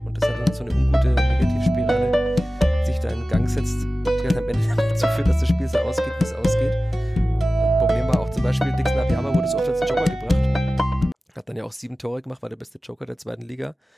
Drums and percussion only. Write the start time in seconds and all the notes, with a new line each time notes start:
0.23 high conga
0.47 high conga
0.71 high conga
0.95 high conga
1.18 high conga
1.42 high conga
1.66 high conga
1.90 high conga
2.13 high conga
2.38 high conga
2.62 high conga
2.87 high conga
3.10 high conga
3.34 high conga
3.58 high conga
3.82 high conga
4.06 high conga
4.30 high conga
4.54 high conga
4.77 high conga
5.02 high conga
5.26 high conga
5.49 high conga
5.73 high conga
5.98 high conga
6.21 high conga
6.44 high conga
6.69 high conga
6.93 high conga
7.16 high conga
7.41 high conga
7.65 high conga
7.89 high conga
8.13 high conga
8.38 high conga
8.62 high conga
8.86 high conga
9.10 high conga
9.34 high conga
9.59 high conga
9.83 high conga
10.06 high conga
10.31 high conga
10.54 high conga
10.78 high conga
11.02 high conga